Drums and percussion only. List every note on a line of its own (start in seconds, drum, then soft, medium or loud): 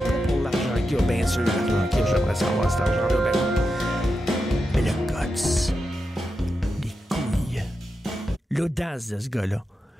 0.05 ride medium
0.29 kick medium
0.29 ride medium
0.52 snare loud
0.52 ride medium
0.76 kick medium
0.76 ride medium
0.99 kick loud
0.99 ride medium
1.23 kick medium
1.23 ride medium
1.46 snare loud
1.46 ride medium
1.70 ride medium
1.93 kick loud
1.93 ride medium
2.16 kick medium
2.16 ride medium
2.40 snare loud
2.40 ride medium
2.52 snare soft
2.63 kick medium
2.63 ride medium
2.86 kick loud
2.86 ride medium
3.10 kick medium
3.10 ride medium
3.33 snare loud
3.33 ride loud
3.56 kick loud
3.56 ride medium
3.80 ride loud
4.04 kick medium
4.04 ride medium
4.27 snare loud
4.27 ride loud
4.40 snare soft
4.51 kick medium
4.51 ride medium
4.74 kick loud
4.74 high tom medium
4.87 snare medium
5.10 kick medium
5.22 kick medium
5.45 floor tom loud
5.57 kick medium
5.68 kick medium
5.68 crash medium
5.92 open hi-hat soft
6.16 snare medium
6.16 open hi-hat soft
6.39 kick medium
6.39 open hi-hat soft
6.63 kick medium
6.63 open hi-hat medium
6.87 open hi-hat soft
7.10 snare loud
7.10 open hi-hat medium
7.33 kick medium
7.33 open hi-hat soft
7.57 open hi-hat medium
7.81 open hi-hat soft
8.04 snare medium
8.04 open hi-hat medium
8.28 kick medium
8.28 open hi-hat soft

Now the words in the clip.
Pas pour l'argent qu'il y a, bien sûr, l'argent qu'il y a. J'aimerais savoir cet argent-là, ben oui. Mais le guts, les couilles, l'audace de ce gars-là,